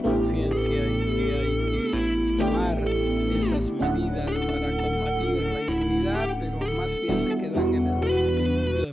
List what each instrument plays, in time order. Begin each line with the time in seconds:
0.04 analog synth bass A1, fm electric piano A3 B3 D4 E4 G4
0.53 lead electric guitar A4
1.93 analog synth bass A1, lead electric guitar E4
2.39 fm electric piano A3 B3 D4 E4 G4, lead electric guitar G4
2.87 lead electric guitar A4
3.79 analog synth bass D1, fm electric piano A3 C#4 D4 E4 F#5
4.28 lead electric guitar A4
5.68 analog synth bass D1, lead electric guitar E4
6.15 lead electric guitar G4
6.62 lead electric guitar A4
7.08 analog synth bass E1, fm electric piano G3 B3 D4 E4 F#4
7.54 analog synth bass E1, fm electric piano G3 B3 D4 E4 F#4
8.03 lead electric guitar B4